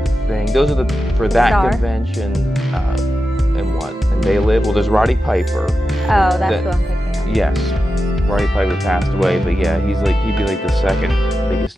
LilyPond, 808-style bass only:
\new Staff \with { instrumentName = "808-style bass" } { \clef bass \time 4/4 \key c \major \tempo 4 = 144 f,,4. c,4 f,,4 f,,8 | c,8. g,16. c,16. c4 c,4. | a,,4 r8 a,,4 a,,4. | d,4. d,4 d,8. f,16. d,16. |
f,,4. c,4 f,,4 f,,8 | c,8. g,16. c,16. c4 c,4. | a,,4 r8 a,,4 a,,4. | }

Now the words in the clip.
The Thing. Those are the for The that Star? convention. Uh, and what? And They Live. Well, there's Roddy Piper. oh, that's The- who I'm thinking of. Yes. Roddy Piper passed away, but yeah, he's like he'd be like the second biggest